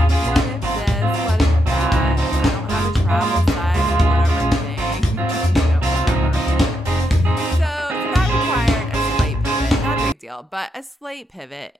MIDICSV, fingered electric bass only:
0, 0, Header, 1, 2, 480
1, 0, Start_track
1, 0, Key_signature, -5, "minor"
1, 0, Tempo, 519481
1, 1772, Time_signature, 4, 2, 24, 8
1, 9352, End_track
2, 0, Start_track
2, 0, Title_t, "Fingered electric bass"
2, 0, Program_c, 0, 33
2, 0, Note_on_c, 0, 39, 101
2, 120, Note_off_c, 0, 39, 0
2, 223, Note_on_c, 0, 34, 81
2, 304, Note_off_c, 0, 34, 0
2, 576, Note_on_c, 0, 32, 91
2, 749, Note_off_c, 0, 32, 0
2, 813, Note_on_c, 0, 44, 97
2, 987, Note_off_c, 0, 44, 0
2, 1184, Note_on_c, 0, 41, 97
2, 1264, Note_off_c, 0, 41, 0
2, 1294, Note_on_c, 0, 39, 88
2, 1468, Note_off_c, 0, 39, 0
2, 1529, Note_on_c, 0, 36, 89
2, 1705, Note_off_c, 0, 36, 0
2, 1778, Note_on_c, 0, 37, 100
2, 2042, Note_off_c, 0, 37, 0
2, 2143, Note_on_c, 0, 37, 95
2, 2224, Note_off_c, 0, 37, 0
2, 2491, Note_on_c, 0, 30, 76
2, 2666, Note_off_c, 0, 30, 0
2, 2735, Note_on_c, 0, 42, 98
2, 2908, Note_off_c, 0, 42, 0
2, 3103, Note_on_c, 0, 41, 82
2, 3184, Note_off_c, 0, 41, 0
2, 3346, Note_on_c, 0, 39, 84
2, 3426, Note_off_c, 0, 39, 0
2, 3459, Note_on_c, 0, 37, 85
2, 3549, Note_off_c, 0, 37, 0
2, 3585, Note_on_c, 0, 38, 75
2, 3665, Note_off_c, 0, 38, 0
2, 3693, Note_on_c, 0, 39, 108
2, 3959, Note_off_c, 0, 39, 0
2, 4062, Note_on_c, 0, 34, 91
2, 4143, Note_off_c, 0, 34, 0
2, 4413, Note_on_c, 0, 32, 93
2, 4587, Note_off_c, 0, 32, 0
2, 4652, Note_on_c, 0, 44, 89
2, 4826, Note_off_c, 0, 44, 0
2, 5020, Note_on_c, 0, 41, 96
2, 5136, Note_off_c, 0, 41, 0
2, 5136, Note_on_c, 0, 39, 82
2, 5309, Note_off_c, 0, 39, 0
2, 5376, Note_on_c, 0, 36, 88
2, 5549, Note_off_c, 0, 36, 0
2, 5614, Note_on_c, 0, 37, 95
2, 5880, Note_off_c, 0, 37, 0
2, 5976, Note_on_c, 0, 37, 84
2, 6059, Note_off_c, 0, 37, 0
2, 6331, Note_on_c, 0, 29, 89
2, 6506, Note_off_c, 0, 29, 0
2, 6572, Note_on_c, 0, 41, 101
2, 6747, Note_off_c, 0, 41, 0
2, 6943, Note_on_c, 0, 39, 103
2, 7024, Note_off_c, 0, 39, 0
2, 7536, Note_on_c, 0, 34, 107
2, 7709, Note_off_c, 0, 34, 0
2, 7906, Note_on_c, 0, 34, 107
2, 7985, Note_off_c, 0, 34, 0
2, 8249, Note_on_c, 0, 32, 90
2, 8424, Note_off_c, 0, 32, 0
2, 8629, Note_on_c, 0, 34, 96
2, 8707, Note_off_c, 0, 34, 0
2, 8869, Note_on_c, 0, 34, 81
2, 8978, Note_off_c, 0, 34, 0
2, 8978, Note_on_c, 0, 32, 86
2, 9149, Note_off_c, 0, 32, 0
2, 9221, Note_on_c, 0, 33, 87
2, 9352, Note_off_c, 0, 33, 0
2, 9352, End_track
0, 0, End_of_file